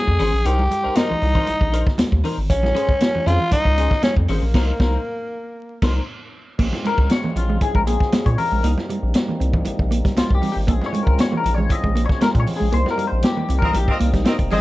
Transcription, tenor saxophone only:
Already playing: G#4
0.46 G4
0.96 D#4
2.50 C#4
3.27 F4
3.52 D#4
4.04 C#4
4.29 A#3

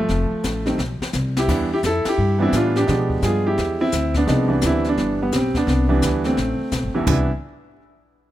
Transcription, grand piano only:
Already playing: A3
0.00 F3
0.66 D#3 G3 A3 C4
1.38 E4 G4
1.48 E3 G3 B3 D4
1.74 E4 G4
1.86 E4 A4
2.08 E4 G4
2.39 E3 G3 B3 D4 E4
2.43 C4
2.56 D4 F4
2.77 D4 G4
2.87 F3 G#3 B3 D4
3.24 F4 G#4
3.47 E4 G4
3.81 C4 E4
4.17 B3 D4
4.26 F3 G#3 C4 D#4
4.48 E3 G3 B3 D4
4.66 C4 E4
4.88 B3 D4
5.22 G3 B3
5.36 G3 C4
5.57 B3 D4
5.89 E3 G3 B3 D4
6.26 A3 C4
6.94 C2 E3 G3 B3 E4
7.08 E3 G3 B3 D4 E4

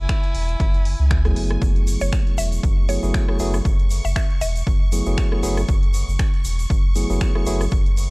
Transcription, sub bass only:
0.35 E1
0.60 F#1
1.00 C#2
1.36 F#1
1.62 F#1
2.01 F#1
2.38 E1
2.63 F#1
3.03 F#1
3.40 F#1
3.65 F#1
4.05 F#1
4.41 E1
4.67 F#1
5.07 F#1
5.43 F#1
5.69 F#1
6.08 F#1
6.45 E1
6.70 F#1
7.10 F#1
7.46 F#1
7.72 F#1

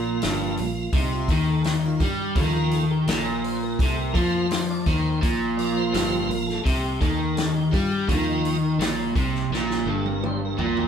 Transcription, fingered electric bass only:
Already playing: A#1
0.24 G1
0.59 A#1
0.93 C2
1.28 D#2
2.00 G2
2.36 D#2
3.07 A#1
3.79 C2
4.15 F2
4.86 D#2
5.23 A#1
5.94 G1
6.29 A#1
6.65 C2
7.01 D#2
7.73 G2
8.08 D#2
8.79 A#1
9.16 C2
9.50 A#1
9.85 G1
10.58 A#1

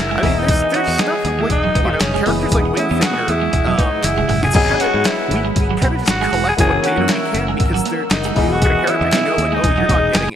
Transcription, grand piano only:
Already playing: E3 A#3 C#4 F#4
0.22 E3 B3 D#4 G#4
2.25 E3 B3 G#4 D#5
4.53 F#3 B3 G#4 D#5
6.57 E3 A#3 C#4 F#4
8.35 E3 B3 G#4 D#5

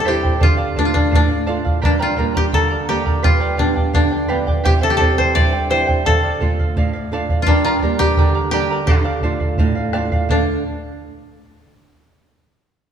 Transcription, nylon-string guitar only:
Already playing: G2
0.08 G3 C4 E4
0.43 D3
0.78 A3 D4 F4
1.15 A2
1.48 A3 D4 F4
1.84 G2
2.19 G3 A#3 D4
2.54 D3
2.89 G3 A#3 D4
3.25 G2
3.59 F3 G3 B3
3.94 D3
4.30 F3 G3 B3
4.65 C3
5.00 G3 C4 E4
5.36 G2
5.70 G3 C4 E4
6.07 D3
6.41 A3 D4 F4
6.77 A2
7.12 A3 D4 F4
7.48 G2
7.83 G3 A#3 D4
8.19 D3
8.53 G3 A#3 D4
8.89 D3
9.24 A3 D4 F4
9.60 A2
9.95 A3 D4 F4
10.29 D3 A3

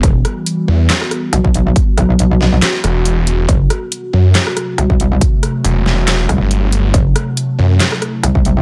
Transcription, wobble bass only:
0.03 E1
1.33 B1
1.97 B1
3.49 F#1
4.78 C2
6.29 C2
6.94 F#1
8.23 C2

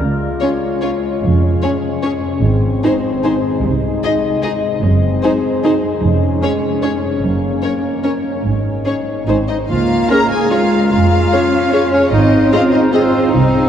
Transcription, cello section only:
0.00 C#3
1.22 F2
2.43 G#2
3.64 C3
4.84 F#2
6.03 F2
7.23 F#2
8.44 G#2
9.28 G#2
9.69 A#3
10.51 G#3
11.32 C#4
12.13 C4
12.94 F4
13.34 D#4

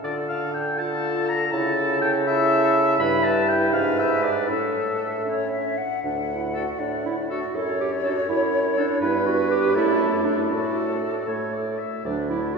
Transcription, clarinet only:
0.05 F4
0.80 F4
1.53 E4
2.27 E4
3.00 E4
3.73 D4
4.50 D4
5.27 C#4
6.04 D4
6.29 E4
6.55 F#4
6.80 D4
7.06 E4
7.30 F#4
7.55 A4
7.80 G4
8.04 F#4
8.29 E4
8.78 D4
9.02 E4
9.26 F#4
9.51 G4
9.76 E4
10.25 D4
10.52 F#4
12.05 D4
12.30 E4
12.55 F#4

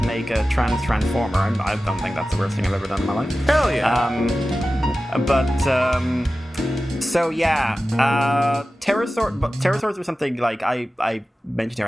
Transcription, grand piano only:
Already playing: A#5
0.03 F#3 A#3 C#4 F4
0.38 G#5
0.58 F#5
0.72 A#5
1.02 F#3 A#3 C#4 F4
1.35 C#6
1.89 A#5
2.01 G#5
2.21 A#5
2.98 A3 C4 D#4 F4
3.52 D5
3.66 D#5
3.85 F5
3.98 F#5
4.17 F#3 A#3 C#4 F4 A#4
4.30 C#5
4.51 F5
4.63 F#5
4.83 A#5
4.96 G#5
5.15 G#3 C4 C#4 F4 C5
5.30 F5
5.49 G#5
5.62 A#5
5.81 C6
6.58 A3 C4 D#4 F4
6.90 G#3 A#3 C4 C#4 F4
8.10 G#3 A#3 C4 C#4 F4
8.88 G#3 A#3 C4 C#4 F4

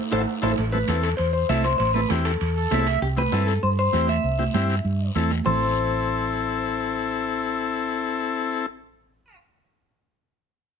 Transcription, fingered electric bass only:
0.12 A1
0.43 A1
0.58 A1
0.88 E2
1.19 E2
1.49 C2
1.79 A1
2.11 E2
2.41 E2
2.71 C2
3.02 C2
3.32 G2
3.63 G2
3.93 E2
4.24 C2
4.54 G2
4.84 G2
5.15 E2
5.46 A1

